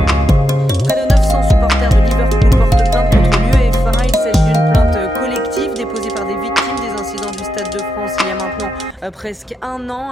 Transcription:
Already playing: G#1 C#2 F2 C#3 C#4 G#4 F5
0.08 clap, closed hi-hat
0.29 C#3 C5, kick, closed hi-hat
0.49 C5, closed hi-hat
0.69 F2 C#5, closed hi-hat
0.74 closed hi-hat
0.79 C#3, closed hi-hat
0.85 closed hi-hat
0.90 C4 G#4 D#5, closed hi-hat
1.10 G#1 G5, kick, closed hi-hat, open hi-hat
1.17 closed hi-hat
1.23 closed hi-hat
1.30 F5, closed hi-hat
1.50 C2 D#5, kick
1.71 clap, closed hi-hat
1.91 G#1 C5, kick, closed hi-hat
2.11 C5, closed hi-hat
2.31 G#4, closed hi-hat
2.42 G#1, kick
2.52 F1 G#1 F2 C3 C5 F5, kick, closed hi-hat
2.72 F1 F5, kick, closed hi-hat
2.79 closed hi-hat
2.86 closed hi-hat
2.92 D#5, closed hi-hat
3.12 F1 C2 G#2 F3 C#5, kick
3.33 clap, closed hi-hat
3.53 F1 C5, kick, closed hi-hat
3.73 C5, closed hi-hat
3.93 C#5, closed hi-hat
3.99 closed hi-hat
4.04 closed hi-hat
4.09 closed hi-hat
4.14 D#4 A#4 D#5 G5, closed hi-hat
4.34 D#3 G5, kick, open hi-hat
4.54 F5, closed hi-hat
4.75 D#2 D#5, kick
5.15 C5
5.36 A#4
5.57 G4
5.76 C#4 G#4 F5, closed hi-hat
5.96 closed hi-hat
6.03 closed hi-hat
6.10 closed hi-hat
6.17 closed hi-hat
6.57 clap, closed hi-hat
6.77 closed hi-hat
6.98 closed hi-hat
7.18 closed hi-hat
7.23 closed hi-hat
7.28 closed hi-hat
7.33 closed hi-hat
7.38 C4 D#5, closed hi-hat
7.58 closed hi-hat, open hi-hat
7.65 closed hi-hat
7.72 closed hi-hat
7.79 closed hi-hat
8.19 clap, closed hi-hat
8.40 closed hi-hat
8.60 closed hi-hat
8.80 closed hi-hat

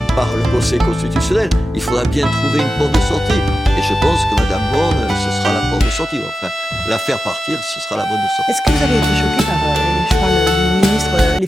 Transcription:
Already playing: D5
0.09 A1 A2 E3 C4 E4 A4, kick, floor tom
0.45 E4 C5, floor tom
0.62 floor tom
0.80 A1 E3 A4, kick
1.16 C4 E4, floor tom
1.51 A1 A2, kick, floor tom
1.88 E4 A4
2.05 floor tom
2.23 A2 E3 E4 E5
2.59 A4 C5 F#5
2.76 D2
2.94 G1 G3 D4 G4 B4 F#5, kick, floor tom
3.29 D4 G4 B4 G5, floor tom
3.48 floor tom
3.65 G1 G3 D4 G4 B4 A5, kick
4.02 B4, floor tom
4.37 G1 G3 D4 G4 B4 G5, kick, floor tom
4.74 D4
4.91 floor tom
5.09 G2 G3 D4 G4 B4 F#5
5.44 D4 G4 B4
5.63 B1
5.80 E5, kick, crash
7.97 G5
8.67 D2 D3 F#3 A3 D4 F#4 A4 D5 F#5, kick, crash, tambourine
8.85 tambourine
9.02 F#4, ride, tambourine
9.21 tambourine
9.39 D2 A3 D4 F#4 A4 A5, snare, ride, tambourine
9.75 D4, ride
10.11 D2 D3 A3 D4 F#4 A4 F#5, kick, ride
10.29 tambourine
10.47 A4, ride, tambourine
10.65 tambourine
10.83 D2 A3 D4 F#4 A4 F#5, snare, ride, tambourine
11.01 tambourine
11.18 D4 F#4 A4, kick, ride, tambourine

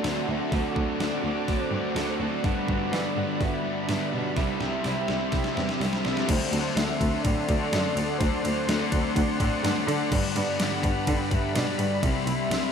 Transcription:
Already playing: F#3 C4 F#4 A4 D5 F#5 C6
0.03 D2 D3 F#3 A3 C4 D4 F#4, snare, open hi-hat
0.27 D2 D3 F#3 A3 C4 D4 F#4 E5
0.51 D2 D3 F#3 A3 C4 D4 F#4 F#5 D6, kick, open hi-hat
0.75 D2 D3 F#3 A3 D4 F#4, kick
0.99 D2 D3 F#3 A3 C4 D4 F#4 D5, snare, open hi-hat
1.23 D2 D3 F#3 A3 C4 D4 F#4
1.47 D2 D3 F#3 A3 C4 D4 C5, kick, open hi-hat
1.71 G2 D3 F#3 A3 D4
1.95 D2 D3 F#3 A3 C4 D4 F#4, snare, open hi-hat
2.19 D2 D3 F#3 A3 C4 D4 F#4 D5
2.43 G2 D3 G3 B3 D4 D5 F#5 B5, kick, open hi-hat
2.67 G2 D3 G3 B3 D4 F#4, kick
2.91 G2 D3 E3 G3 B3 D4 D5, snare, open hi-hat
3.15 G2 D3 G3 B3 D4 F#4
3.40 G2 D3 G3 B3 D4 E5, kick, open hi-hat
3.63 G2 D3 G3 B3 D4
3.88 G2 D3 G3 B3 D4, snare, open hi-hat
3.92 G3
4.12 G2 B2 D3 F#3 G3 B3 D4 D5
4.36 C2 C3 G3 C4 E4 G4 C5 E5, kick, snare, open hi-hat
4.60 C2 C3 G3 C4 E4 G4, snare
4.84 C2 C3 G3 C4 E4, snare, open hi-hat
4.88 C4
5.08 C2 C3 G3 C4 E4 G4, snare
5.32 C2 C3 G3 C4 E4, kick, snare, open hi-hat
5.44 snare
5.57 E2 C3 G3 C4 E4, snare
5.61 G3
5.69 snare
5.80 C2 C3 G3 C4 E4, snare, open hi-hat
5.93 snare
6.04 C2 C3 G3 B3 C4 E4, snare
6.17 snare
6.27 D2 D3 F#3 A3 D4 A4 C5 D5 F#5 C6, kick, crash, ride
6.51 D2 A3 C4 D4, ride
6.76 D2 D3 A3 C4 D4 E5, snare, ride
6.89 snare
6.99 D2 D4 E5, kick, ride
7.23 A2 F#3 D5, kick, ride
7.48 D2 A3 D4, kick, ride
7.71 F#2 D3 A3 D4 A4, snare, ride
7.96 D2 A3 D4, ride
8.18 D2 D3 F#3 A3 C5, kick, ride
8.22 D4
8.43 D2 A3 C4 D4, ride
8.67 D2 D3 A3 C4 D4, snare, ride
8.92 D2 D4, kick, ride
9.16 D2 F#3, kick, ride
9.39 A2 A3 D4, kick, ride
9.63 G2 D3 A3 D4 A4, snare, ride
9.76 snare
9.87 D3 A3 D4, ride
10.11 G2 D3 G3 D5 B5, kick, crash
10.36 G2 D3 G3 B3, ride
10.59 G2 D3 G3 B3 F#5, snare, ride
10.72 snare
10.83 G2 D4, kick, ride
11.07 D3 G5, kick, ride
11.31 G2 D3 G3 D4 E5, kick, ride
11.55 G2 B2 D3 F#4 D5, snare, ride
11.59 G3
11.67 snare
11.78 G2 G3 D4, ride
11.83 D3
12.03 C2 C3 G3 C4 E5 C6, kick, ride
12.26 C2 C4, ride
12.30 G3
12.50 C2 C3 G3, snare, ride
12.54 C4

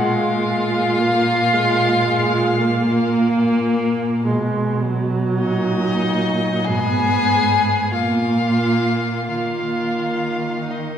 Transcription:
Already playing: A#2 G#3 F4 F5
0.99 A#3
1.53 G#3
2.06 G#3
2.59 A#3
4.26 B2 G#3
4.82 F#3
5.38 A#2 D#4 D#5
6.65 G#2 B3 G#4 G#5
7.92 A#2 A#3 F4 F5
9.27 D#3 A#3 F4 F5
10.67 A#3 D#4 D#5

